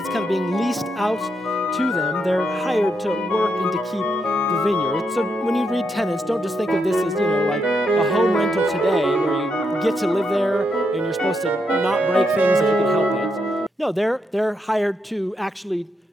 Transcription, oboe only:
0.04 0.26 B4 soft
0.26 0.50 B4 soft
0.51 0.73 C#5 soft
0.74 0.96 C#5 soft
0.97 1.20 B4 soft
1.21 1.67 B4 soft
1.67 1.90 B4 soft
2.14 2.37 A#4 soft
2.38 2.61 B4 soft
2.62 2.84 B4 soft
3.07 3.29 B4 soft
3.30 3.53 C#5 soft
3.54 3.77 C#5 soft
4.00 4.23 D#5 soft
4.25 4.47 C#5 soft
4.47 4.70 C#5 soft
4.94 5.42 C#5 soft
5.43 5.67 C#5 soft
5.67 5.92 D#5 soft
5.94 6.43 D#5 soft
6.44 6.67 D#5 soft
6.68 6.78 E4 medium
6.93 7.03 F#4 medium
7.16 7.50 G#4 medium
7.51 7.57 A4 medium
7.64 7.89 B4 medium
7.87 8.10 G#4 medium
8.10 8.36 F#4 medium
8.35 8.57 E4 medium
8.57 8.70 E5 medium
8.69 8.81 B4 medium
8.80 8.94 E5 medium
8.93 9.03 B4 medium
9.03 9.16 E5 medium
9.15 9.28 C#5 medium
9.26 9.41 E5 medium
9.39 9.50 C#5 medium
9.50 9.64 F#5 medium
9.63 9.77 D#5 soft
9.75 9.88 F#5 soft
9.86 9.96 D#5 soft
9.97 10.12 F#5 soft
10.11 10.23 D#5 soft
10.22 10.36 F#5 soft
10.35 10.49 D#5 soft
10.71 10.81 E5 soft
11.19 11.28 F#5 medium
11.68 11.76 E5 medium
12.14 12.22 D#5 medium
12.37 13.31 E5 medium
13.36 13.67 E5 medium

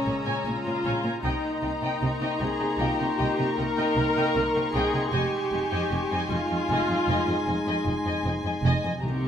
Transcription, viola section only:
0.00 0.46 C#4 medium
0.46 1.24 F4 medium
1.24 2.38 D#4 medium
2.41 2.80 G#4 medium
2.80 3.57 G4 medium
3.57 4.74 A#4 medium
4.74 5.12 G#4 medium
5.14 6.30 G4 medium
6.31 7.86 F4 medium
9.03 9.28 G4 loud

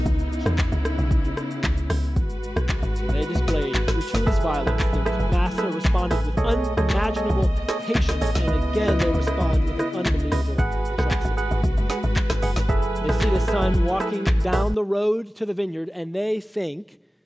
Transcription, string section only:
0.00 2.12 B3 medium
0.00 2.12 D#4 loud
0.06 2.14 C#3 medium
0.06 2.14 E4 medium
2.17 4.25 G#3 medium
2.17 4.25 F#4 medium
2.17 6.34 B4 medium
4.27 6.35 F#3 medium
4.27 6.35 A3 medium
4.27 6.35 E4 medium
4.27 6.35 G#5 medium
6.37 8.46 A3 medium
6.37 10.54 B3 medium
6.37 10.54 D#5 medium
8.48 10.56 C#3 medium
8.48 10.56 E4 medium
10.58 12.67 G#3 medium
10.58 12.67 F#4 medium
10.58 14.74 B4 medium
12.69 14.74 F#3 medium
12.69 14.74 A3 medium
12.69 14.74 E4 medium
12.69 14.74 G#5 medium

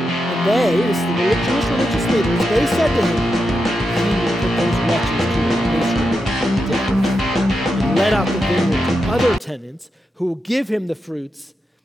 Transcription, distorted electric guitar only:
0.07 1.15 F2 loud
0.07 1.16 C3 loud
0.07 1.17 F3 loud
1.16 2.39 A#2 loud
1.16 2.40 F3 medium
1.16 2.41 A#3 loud
2.40 3.64 A#2 loud
2.40 3.66 F3 loud
2.40 3.66 A#3 loud
3.64 4.87 A#2 medium
3.64 4.88 F3 medium
3.64 4.88 A#3 loud
4.88 6.10 A#2 loud
4.88 6.11 F3 loud
4.88 6.12 A#3 loud
6.26 6.40 C3 medium
6.26 6.40 G3 loud
6.26 6.41 C4 loud
6.41 6.55 C3 medium
6.41 6.55 G3 medium
6.58 6.71 C3 medium
6.58 6.71 G3 medium
6.73 6.87 C3 medium
6.73 6.87 G3 medium
6.73 6.88 C4 medium
6.88 7.02 C3 medium
6.88 7.02 G3 medium
7.03 7.17 C3 medium
7.03 7.17 G3 medium
7.19 7.33 C3 medium
7.19 7.33 G3 medium
7.19 7.33 C4 medium
7.35 7.48 C3 medium
7.35 7.49 G3 medium
7.49 7.63 C3 medium
7.49 7.63 G3 loud
7.49 7.64 C4 medium
7.64 7.79 C3 medium
7.64 7.79 G3 medium
7.82 7.95 C3 medium
7.82 7.95 G3 medium
7.96 8.10 C3 loud
7.96 8.10 G3 medium
7.96 8.11 C4 loud
8.11 8.25 C3 medium
8.11 8.24 G3 loud
8.26 8.40 C3 medium
8.26 8.40 G3 medium
8.41 8.56 C3 medium
8.41 8.56 G3 medium
8.41 8.57 C4 loud
8.57 8.71 C3 medium
8.57 8.71 G3 medium
8.72 8.87 F2 loud
8.72 8.87 C3 loud
8.72 8.87 F3 loud
8.88 9.02 F2 medium
8.88 9.02 C3 medium
9.03 9.17 F2 medium
9.03 9.18 C3 medium
9.19 9.33 F2 medium
9.19 9.34 C3 medium
9.19 9.34 F3 loud
9.34 9.38 F2 medium
9.34 9.38 C3 medium

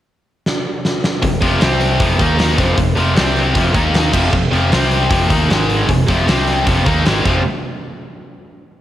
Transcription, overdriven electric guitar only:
1.22 1.38 F2 medium
1.22 1.38 C3 medium
1.42 1.60 F2 medium
1.42 1.60 C3 loud
1.42 1.61 F3 loud
1.61 1.99 C3 medium
1.61 2.00 G3 loud
1.61 2.00 C4 medium
2.00 2.18 F2 loud
2.00 2.19 C3 loud
2.00 2.19 F3 loud
2.20 2.57 D#3 medium
2.20 2.58 A#3 medium
2.20 2.58 D#4 medium
2.57 2.76 F2 medium
2.57 2.76 C3 loud
2.57 2.77 F3 medium
2.77 2.92 F2 medium
2.77 2.93 C3 medium
2.95 3.15 F2 loud
2.95 3.14 C3 medium
2.95 3.16 F3 loud
3.15 3.53 C3 medium
3.15 3.54 G3 medium
3.15 3.54 C4 medium
3.54 3.73 F2 loud
3.54 3.74 C3 loud
3.54 3.74 F3 loud
3.74 4.12 D#3 medium
3.74 4.13 A#3 medium
3.74 4.13 D#4 medium
4.12 4.31 F2 loud
4.12 4.32 C3 loud
4.12 4.32 F3 loud
4.32 4.48 F2 medium
4.32 4.48 C3 medium
4.51 4.71 F2 loud
4.51 4.71 C3 loud
4.51 4.71 F3 loud
4.72 5.10 C3 medium
4.72 5.10 G3 loud
4.72 5.11 C4 loud
5.10 5.29 F2 loud
5.10 5.30 C3 loud
5.10 5.30 F3 loud
5.30 5.49 D#3 medium
5.30 5.49 A#3 medium
5.30 5.49 D#4 loud
5.49 5.88 G#2 medium
5.49 5.88 D#3 loud
5.49 5.88 G#3 loud
5.89 6.04 F2 medium
5.89 6.04 C3 medium
6.08 6.27 F2 loud
6.08 6.26 C3 loud
6.08 6.27 F3 loud
6.27 6.65 C3 medium
6.27 6.66 G3 medium
6.27 6.66 C4 medium
6.66 6.85 F2 medium
6.66 6.85 C3 loud
6.66 6.85 F3 loud
6.85 7.04 D#3 medium
6.85 7.05 A#3 medium
6.85 7.05 D#4 loud
7.05 7.24 G#2 medium
7.05 7.25 D#3 medium
7.05 7.25 G#3 loud
7.24 7.40 F2 medium
7.24 7.41 C3 loud
7.24 7.41 F3 loud

